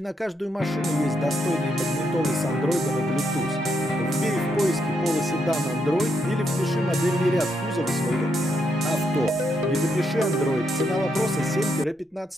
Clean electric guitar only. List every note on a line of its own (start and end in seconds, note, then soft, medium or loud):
0.59 2.21 D#3 medium
0.59 2.22 G#3 medium
0.59 2.22 C4 medium
0.59 2.23 F4 loud
2.24 2.45 D#3 medium
2.24 2.45 G#3 medium
2.24 2.45 C4 medium
2.24 2.46 D#4 loud
2.47 3.62 D#3 medium
2.47 3.62 G3 medium
2.47 3.63 C4 medium
2.47 3.63 G4 medium
3.65 3.86 D#3 medium
3.65 3.86 G3 medium
3.65 3.86 C4 medium
3.65 3.86 G4 medium
3.88 4.33 D#3 medium
3.88 4.33 G3 medium
3.88 4.33 C4 medium
3.88 4.33 G4 medium
4.35 5.96 D#3 medium
4.35 5.97 G#3 medium
4.35 5.97 C4 medium
4.35 5.98 F4 loud
5.99 6.20 D#3 medium
5.99 6.20 G#3 medium
5.99 6.21 C4 medium
5.99 6.21 D#4 loud
6.22 7.37 C#3 medium
6.22 7.37 F3 medium
6.22 7.38 A#3 medium
6.22 7.38 F4 medium
7.87 8.08 C#3 medium
7.87 8.08 F3 medium
7.87 8.08 A#3 medium
7.87 8.08 G4 medium
8.10 9.71 D#3 medium
8.10 9.72 G#3 medium
8.10 9.72 C4 medium
8.10 9.73 F4 loud
9.74 9.95 D#3 medium
9.74 9.95 G#3 medium
9.74 9.96 C4 medium
9.74 9.96 D#4 loud
9.97 11.12 D#3 medium
9.97 11.12 G3 medium
9.97 11.13 C4 medium
9.97 11.13 G4 medium
11.15 11.36 D#3 medium
11.15 11.36 G3 medium
11.15 11.36 C4 medium
11.15 11.36 G4 medium
11.38 11.83 D#3 medium
11.38 11.83 G3 medium
11.38 11.83 C4 medium
11.38 11.83 G4 medium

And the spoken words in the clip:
на каждую машину есть достойные магнитолы с андроидом и Bluetooth. Вбей в поиске полоседан Android или впиши модельный ряд кузова своего авто и допиши Android. Цена вопроса 7-15